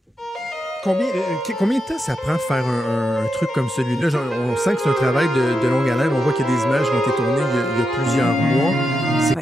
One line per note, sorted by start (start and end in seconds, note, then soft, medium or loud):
0.19 0.37 A#4 medium
0.35 0.53 F5 medium
0.52 0.84 D#5 medium
0.85 1.03 C#5 medium
1.02 1.20 C5 medium
1.19 1.51 A#4 medium
1.52 2.19 A4 medium
2.18 2.50 C5 medium
2.51 2.85 A4 medium
2.84 3.18 C#5 medium
3.16 3.50 C5 medium
3.49 4.14 A#4 medium
4.14 4.21 F4 medium
4.14 4.82 G#4 medium
4.31 4.37 C5 medium
4.47 4.79 A#4 medium
4.80 4.97 G#4 medium
4.80 5.12 C5 medium
4.96 5.12 G4 medium
5.12 5.44 F4 medium
5.12 5.47 A#4 medium
5.45 6.12 E4 medium
5.45 5.80 C5 medium
5.78 5.94 C#5 medium
5.95 6.01 C5 medium
6.10 6.42 G4 medium
6.10 6.45 A#4 medium
6.43 6.75 E4 medium
6.43 6.59 C5 medium
6.59 6.77 C#5 medium
6.75 7.09 G#4 medium
6.75 6.94 C5 medium
6.92 7.07 A#4 medium
7.08 7.42 G4 medium
7.08 7.15 C5 medium
7.24 7.40 C#5 medium
7.40 8.07 F4 medium
7.40 7.72 C5 medium
7.73 7.89 A#4 medium
7.89 8.05 G#4 medium
8.05 8.12 A#2 medium
8.05 8.71 C#4 medium
8.05 9.34 F5 medium
8.22 8.28 F3 medium
8.38 8.70 D#3 medium
8.71 8.77 C#3 medium
8.71 9.03 F4 medium
8.87 9.03 C3 medium
9.03 9.34 A#2 medium
9.03 9.34 D#4 medium